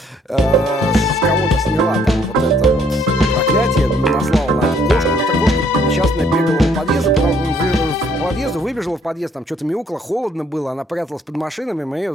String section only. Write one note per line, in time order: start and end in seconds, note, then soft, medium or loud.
0.38 2.32 A4 loud
0.38 2.32 A5 loud
2.64 4.31 C5 loud
2.64 4.31 C6 loud
4.62 6.85 B4 medium
4.62 6.85 B5 loud
7.16 9.10 G4 loud
7.16 9.10 G5 loud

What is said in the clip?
э, с кого-то сняла там вот это вот проклятие, наслала на эту кошку, и эта кошка несчастная бегала у подъезда, потом вы- в подъезду, выбежала в подъезд, там что-то мяукало, холодно было, она пряталась под машинами, мы ее